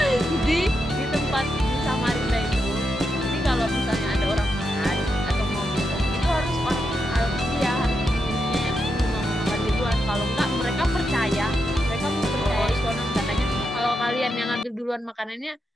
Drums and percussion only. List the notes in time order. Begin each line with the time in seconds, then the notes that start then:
0.20 snare, open hi-hat
0.43 kick, open hi-hat
0.67 kick, open hi-hat
0.90 open hi-hat
1.13 snare, open hi-hat
1.37 open hi-hat
1.60 kick, open hi-hat
1.84 open hi-hat
2.07 snare, open hi-hat
2.30 kick, open hi-hat
2.43 snare
2.53 kick, open hi-hat
2.76 open hi-hat
3.00 snare, open hi-hat
3.22 open hi-hat
3.45 kick, open hi-hat
3.58 snare
3.69 open hi-hat
3.92 snare, open hi-hat
4.15 kick, open hi-hat
4.28 snare
4.38 kick, open hi-hat
4.62 open hi-hat
4.84 snare, open hi-hat
5.07 kick, open hi-hat
5.30 kick, open hi-hat
5.54 open hi-hat
5.77 snare, open hi-hat
6.00 kick, open hi-hat
6.13 snare
6.23 kick, open hi-hat
6.46 open hi-hat
6.70 snare, open hi-hat
6.93 open hi-hat
7.16 kick, open hi-hat
7.39 open hi-hat
7.61 snare, open hi-hat
7.84 kick, open hi-hat
8.07 kick, open hi-hat
8.31 open hi-hat
8.53 snare, open hi-hat
8.77 open hi-hat
8.99 kick, open hi-hat
9.23 open hi-hat
9.46 snare, open hi-hat
9.69 kick, open hi-hat
9.92 kick, open hi-hat
10.15 open hi-hat
10.38 snare, open hi-hat
10.62 open hi-hat
10.85 kick, open hi-hat
10.98 snare
11.08 open hi-hat
11.31 snare, open hi-hat
11.54 kick, open hi-hat
11.67 snare
11.77 kick, open hi-hat
12.00 open hi-hat
12.22 snare, open hi-hat
12.46 kick, open hi-hat
12.68 kick, open hi-hat
12.92 open hi-hat
13.15 snare, open hi-hat
13.38 kick, open hi-hat
13.50 snare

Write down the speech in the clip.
di di tempat di Samarinda itu jadi kalau misalnya ada orang makan atau mau minum itu harus orang harus dia harus pemiliknya yang minum sama makan duluan kalau enggak mereka percaya mereka mempercayai Oh. konon katanya kalau kalian yang ngambil duluan makanannya